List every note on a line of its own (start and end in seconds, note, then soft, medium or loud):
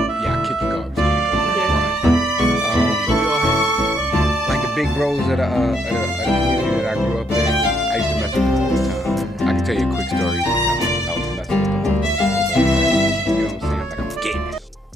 0.09 0.75 E5 medium
0.25 0.40 E1 medium
0.25 0.42 D3 medium
0.25 0.43 A3 medium
0.25 0.43 D4 medium
0.25 0.43 E4 medium
0.60 0.76 A1 soft
0.60 0.78 E3 medium
0.60 0.78 A3 medium
0.60 0.78 C#4 medium
0.60 0.78 E4 medium
0.79 0.96 C2 soft
0.96 1.12 D2 medium
0.96 1.06 D3 medium
0.96 1.06 A3 medium
0.96 1.06 D4 medium
0.96 1.06 F4 medium
0.96 2.02 D5 medium
0.96 1.30 F5 medium
1.32 1.48 A1 medium
1.32 1.49 D3 medium
1.32 1.50 A3 medium
1.32 1.50 D4 medium
1.32 1.50 F4 medium
1.32 1.97 A5 medium
1.68 1.83 D2 medium
1.68 1.85 D3 medium
1.68 1.86 A3 medium
1.68 1.86 D4 medium
1.68 1.86 F4 medium
1.97 2.04 A#5 medium
2.03 2.18 E2 medium
2.03 2.12 B2 medium
2.03 2.12 D3 medium
2.03 2.13 G#3 medium
2.03 2.13 B3 medium
2.03 2.13 E4 medium
2.03 3.04 D5 medium
2.03 2.39 B5 medium
2.38 2.54 B1 medium
2.38 2.55 B2 medium
2.38 2.55 D3 medium
2.38 2.56 G#3 medium
2.38 2.56 B3 medium
2.38 2.56 E4 medium
2.38 2.57 C#6 medium
2.56 2.72 D6 medium
2.73 2.88 E2 soft
2.73 2.90 B2 medium
2.73 2.90 D3 medium
2.73 2.90 G#3 medium
2.73 2.90 B3 medium
2.73 2.90 E4 medium
2.73 3.08 B5 medium
3.08 3.23 A1 medium
3.08 3.17 E3 medium
3.08 3.17 A3 medium
3.08 3.18 C#4 medium
3.08 3.18 E4 medium
3.08 3.92 A4 medium
3.08 4.13 C#6 loud
3.42 3.58 E1 medium
3.42 3.59 E3 medium
3.42 3.59 A3 medium
3.42 3.60 C#4 medium
3.42 3.60 E4 medium
3.77 3.92 A1 medium
3.77 3.94 E3 medium
3.77 3.95 A3 medium
3.77 3.95 C#4 medium
3.77 3.95 E4 medium
3.95 4.12 C2 soft
3.95 4.80 D5 medium
4.12 4.28 D2 medium
4.12 4.22 D3 medium
4.12 4.22 A3 medium
4.12 4.22 D4 medium
4.12 4.22 F4 medium
4.12 4.79 A5 medium
4.48 4.63 A1 soft
4.48 4.65 D3 medium
4.48 4.65 A3 medium
4.48 4.65 D4 medium
4.48 4.65 F4 medium
4.83 4.99 D2 soft
4.83 5.01 D3 medium
4.83 5.01 A3 medium
4.83 5.01 D4 medium
4.83 5.01 F4 medium
4.83 5.17 A5 medium
5.18 5.53 F2 medium
5.18 5.53 C3 medium
5.18 5.53 F3 medium
5.18 5.54 A3 medium
5.18 5.54 C4 medium
5.18 5.55 F4 medium
5.54 5.89 C2 soft
5.54 5.71 C3 medium
5.54 5.72 F3 medium
5.54 5.72 A3 medium
5.54 5.72 C4 medium
5.54 5.72 F4 medium
5.73 5.89 E5 medium
5.90 6.24 F2 soft
5.90 6.07 C3 medium
5.90 6.07 F3 medium
5.90 6.07 A3 medium
5.90 6.07 C4 medium
5.90 6.08 F4 medium
5.90 6.25 F5 medium
6.25 6.58 C2 medium
6.25 6.59 C3 medium
6.25 6.59 E3 medium
6.25 6.60 G3 medium
6.25 6.60 D4 medium
6.25 6.60 E4 medium
6.25 6.61 G5 medium
6.60 6.93 G1 soft
6.60 6.77 C3 medium
6.60 6.77 E3 medium
6.60 6.77 G3 medium
6.60 6.78 D4 medium
6.60 6.78 E4 medium
6.60 7.13 C5 medium
6.94 7.28 C2 soft
6.94 7.11 C3 medium
6.94 7.12 E3 medium
6.94 7.12 G3 medium
6.94 7.12 D4 medium
6.94 7.12 E4 medium
7.29 7.63 D2 medium
7.29 7.62 D3 medium
7.29 7.63 A3 medium
7.29 7.63 D4 medium
7.29 7.64 F4 medium
7.29 7.46 D5 medium
7.47 7.65 G5 loud
7.63 7.98 A1 soft
7.63 7.81 D3 medium
7.63 7.81 A3 medium
7.63 7.81 D4 medium
7.63 7.81 F4 medium
7.63 7.99 F5 medium
7.98 8.32 D2 soft
7.98 8.16 D3 medium
7.98 8.16 A3 medium
7.98 8.16 D4 medium
7.98 8.16 F4 medium
7.98 8.17 E5 medium
8.18 8.35 D5 medium
8.33 8.67 C2 medium
8.33 8.68 C3 medium
8.33 8.69 F3 medium
8.33 8.68 G3 medium
8.33 8.69 C4 medium
8.33 8.69 G4 medium
8.33 9.23 C5 medium
8.69 9.03 C2 soft
8.69 8.86 C3 medium
8.69 8.86 E3 medium
8.69 8.86 G3 medium
8.69 8.87 C4 medium
8.69 8.87 E4 medium
9.04 9.38 G1 soft
9.04 9.21 C3 medium
9.04 9.22 E3 medium
9.04 9.22 G3 medium
9.04 9.22 C4 medium
9.04 9.22 E4 medium
9.39 9.73 F2 medium
9.39 9.74 F3 medium
9.39 9.74 G3 medium
9.39 9.74 C4 medium
9.39 9.75 F4 medium
9.75 10.09 C2 soft
9.75 9.92 F3 medium
9.75 9.92 G3 medium
9.75 9.93 C4 medium
9.75 9.93 F4 medium
9.93 10.10 F5 medium
10.10 10.44 F2 soft
10.10 10.28 F3 medium
10.10 10.28 G3 medium
10.10 10.28 C4 medium
10.10 10.28 F4 medium
10.10 10.43 G5 medium
10.45 10.79 A#1 medium
10.45 10.79 D3 medium
10.45 10.79 A#3 medium
10.45 10.80 D4 medium
10.45 10.81 F4 medium
10.45 10.81 A#5 loud
10.80 11.14 F1 soft
10.80 10.97 D3 medium
10.80 10.97 A#3 medium
10.80 10.98 D4 medium
10.80 10.98 F4 medium
10.80 11.30 D5 medium
11.15 11.48 A#1 soft
11.15 11.32 D3 medium
11.15 11.32 A#3 medium
11.15 11.32 D4 medium
11.15 11.32 F4 medium
11.49 11.83 G1 medium
11.49 11.83 D3 medium
11.49 11.83 G3 medium
11.49 11.83 A#3 medium
11.49 11.84 D4 medium
11.49 11.84 G4 medium
11.84 12.18 D2 medium
11.84 12.01 D3 medium
11.84 12.01 G3 medium
11.84 12.01 A#3 medium
11.84 12.02 D4 medium
11.84 12.02 G4 medium
12.03 12.19 E5 medium
12.19 12.53 G1 medium
12.19 12.36 D3 medium
12.19 12.36 G3 medium
12.19 12.37 A#3 medium
12.19 12.37 D4 medium
12.19 12.37 G4 medium
12.19 12.55 F5 medium
12.54 12.88 C2 medium
12.54 12.88 C3 medium
12.54 12.89 E3 medium
12.54 12.89 G3 medium
12.54 12.90 C4 loud
12.54 12.90 E4 medium
12.54 13.44 E5 loud
12.90 13.24 G1 medium
12.90 13.07 C3 medium
12.90 13.07 E3 medium
12.90 13.07 G3 medium
12.90 13.08 C4 medium
12.90 13.08 E4 medium
13.25 13.60 A1 soft
13.25 13.43 E3 medium
13.25 13.43 G3 medium
13.25 13.43 C#4 medium
13.25 13.43 E4 medium
13.61 13.77 D2 medium
13.61 13.71 D3 medium
13.61 13.71 A3 medium
13.61 13.71 D4 medium
13.61 13.72 F4 medium
13.61 13.80 A4 medium
13.79 14.13 C#5 medium
13.97 14.13 A1 soft
13.97 14.15 D3 soft
13.97 14.15 A3 medium
13.97 14.16 D4 soft
13.97 14.16 F4 soft
14.16 14.50 D5 medium
14.33 14.49 D2 soft
14.33 14.51 D3 soft
14.33 14.51 A3 soft
14.33 14.52 D4 soft
14.33 14.52 F4 medium
14.52 14.58 D#5 medium